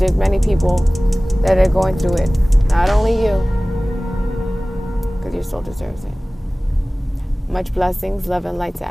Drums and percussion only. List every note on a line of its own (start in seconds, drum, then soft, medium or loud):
0.08 kick loud
0.08 closed hi-hat medium
0.25 kick loud
0.25 closed hi-hat medium
0.43 closed hi-hat medium
0.60 closed hi-hat medium
0.69 closed hi-hat soft
0.78 closed hi-hat medium
0.87 closed hi-hat soft
0.95 closed hi-hat medium
1.13 closed hi-hat medium
1.30 closed hi-hat medium
1.47 kick loud
1.47 closed hi-hat medium
1.65 kick loud
1.65 closed hi-hat medium
1.82 closed hi-hat medium
2.00 closed hi-hat medium
2.09 closed hi-hat soft
2.17 closed hi-hat medium
2.26 closed hi-hat soft
2.35 kick loud
2.35 closed hi-hat medium
2.52 closed hi-hat medium
2.61 kick medium
2.70 closed hi-hat medium
2.87 snare loud
2.87 floor tom loud
2.87 crash medium